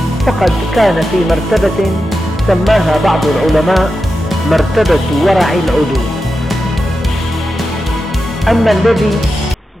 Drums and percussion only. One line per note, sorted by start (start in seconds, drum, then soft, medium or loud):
0.20 kick medium
0.20 open hi-hat medium
0.47 kick loud
0.47 open hi-hat medium
0.75 open hi-hat medium
1.02 snare loud
1.02 open hi-hat medium
1.30 kick medium
1.30 open hi-hat medium
1.56 kick loud
1.56 open hi-hat medium
1.85 open hi-hat medium
2.12 snare loud
2.12 open hi-hat medium
2.39 kick medium
2.39 open hi-hat medium
2.67 kick loud
2.67 open hi-hat medium
2.94 open hi-hat soft
3.22 snare loud
3.22 open hi-hat medium
3.49 kick medium
3.49 open hi-hat medium
3.77 kick loud
3.77 open hi-hat medium
4.04 kick medium
4.04 open hi-hat medium
4.31 snare loud
4.31 open hi-hat medium
4.58 kick medium
4.58 open hi-hat medium
4.73 snare soft
4.85 kick loud
4.85 open hi-hat medium
5.13 open hi-hat medium
5.40 snare loud
5.40 open hi-hat medium
5.67 kick medium
5.67 open hi-hat medium
5.95 kick loud
5.95 open hi-hat medium
6.22 open hi-hat medium
6.50 snare loud
6.50 open hi-hat medium
6.77 kick medium
6.77 open hi-hat medium
7.04 kick loud
7.04 open hi-hat medium
7.32 open hi-hat medium
7.59 snare loud
7.59 open hi-hat medium
7.86 kick medium
7.86 open hi-hat medium
8.14 kick loud
8.14 open hi-hat medium
8.41 kick medium
8.41 open hi-hat medium
8.70 snare medium
8.96 snare medium
9.11 snare medium
9.23 kick loud
9.23 crash loud
9.50 open hi-hat medium